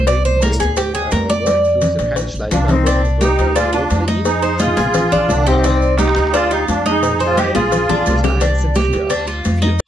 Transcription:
Already playing: C2
0.07 D5, cowbell, maracas
0.25 C5, high conga, maracas
0.42 A#4, cowbell, high conga, maracas
0.59 D2 G#4, cowbell, high conga, maracas
0.77 G4, cowbell, high conga, maracas
0.94 G#4, high conga, maracas
1.11 F2 A#4, cowbell, high conga, maracas
1.29 D5, high conga, maracas
1.46 cowbell, high conga, maracas
1.64 maracas
1.81 cowbell, low conga, maracas
1.99 A#1, cowbell, maracas
2.16 cowbell, maracas
2.34 A#1, maracas
2.51 C2 D4 F4, cowbell, low conga, maracas
2.68 C4 D#4, cowbell, low conga, maracas
2.86 D4, cowbell, high conga, maracas
3.04 high conga, maracas
3.20 D#4 G4, cowbell, high conga, maracas
3.38 D2, cowbell, high conga, maracas
3.55 D4 F4 G#4, cowbell, high conga, maracas
3.72 D4 F4, high conga, maracas
3.90 F2, cowbell, high conga, maracas
4.08 D#4, high conga, maracas
4.24 D#4 G#4, cowbell, maracas
4.42 C5, high conga, maracas
4.58 D#4 F4 G#4, cowbell, high conga, maracas
4.77 A#1 G#4, cowbell, high conga, maracas
4.94 cowbell, high conga, low conga, maracas
5.12 A#1 D4, high conga, low conga, maracas
5.28 C2 D4 F4, cowbell, high conga, maracas
5.45 C4 D#4 G4, cowbell, maracas
5.64 D5, cowbell, high conga, maracas
5.81 high conga, maracas
5.98 D#4 G4, cowbell, high conga, maracas
6.16 D2, cowbell, high conga, maracas
6.32 D4 F4 G#4, cowbell, high conga, maracas
6.50 D#4 F4 G4, high conga, maracas
6.67 F2 D4 F4, cowbell, high conga, maracas
6.86 D#4, high conga, maracas
6.90 D#4 G#4
7.03 cowbell, high conga, maracas
7.20 G#4 C5, high conga, maracas
7.26 F4
7.36 D#4 G4 C5, cowbell, high conga, maracas
7.54 A#1 F4 G#4, cowbell, high bongo, high conga, maracas
7.72 cowbell, high conga, low conga, maracas
7.89 A#1 D4, low bongo, high conga, low conga, maracas
8.06 C2, cowbell, high conga, maracas
8.24 G4, cowbell, low bongo, maracas
8.41 D4, cowbell, high conga, maracas
8.58 high conga, maracas
8.75 G4, cowbell, high conga, maracas
8.92 D2, cowbell, high conga, maracas
9.10 D4, cowbell, high conga, maracas
9.27 F4, high conga, maracas
9.45 F2, cowbell, high conga, maracas
9.62 D#4, high conga, maracas

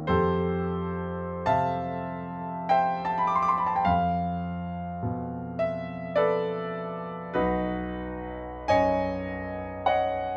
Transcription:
Already playing: D#3 A#3 C4 C#4 F4
0.07 F2 G4 A4 C5
1.46 C3 E5 F5 A5
2.69 C5 E5 G5
3.05 A5
3.18 B5
3.27 D6
3.36 C6
3.42 D6
3.48 C6
3.58 B5
3.66 A5
3.76 G5
3.85 F2 F5
5.03 B2
5.59 E5
6.16 A4 B4 D5
7.34 B1 D#4 F#4 B4
8.68 F#2 C#5 D#5 G#5
9.86 C#5 D#5 F#5

